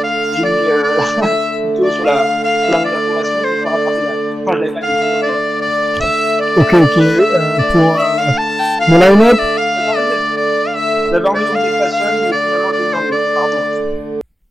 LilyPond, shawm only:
\new Staff \with { instrumentName = "Shawm" } { \time 3/4 \key d \minor \tempo 4 = 152 f''4 d''4 d''4 | e''8. r8. d''8 f''4 | f''4 d''4 d''8 c''8 | d''2 r4 |
f''4 d''4 d''4 | e''4 d''4 d''8 b'8 | e''8 e''8 d''4 e''8 f''8 | a''4 f''8. d''16 e''8 d''8 |
f''4 d''4 \tuplet 3/2 { d''4~ d''16 f''16 } | e''8. r8. d''8 f''4 | f''4 d''4 d''8 c''8 | d''2 r4 | }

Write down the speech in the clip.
j'ai mis euh, plutôt sur la sur la meilleure progression, je me suis rattrapé derrière. Enfin, je l'avais pas mis, j'ai mis en deuxième. Ok, ok. Euh, pour euh, mon line-up. J'avais envie de mettre, j'avais envie de mettre Passion, mais finalement, je l'ai mis en deux. Pardon.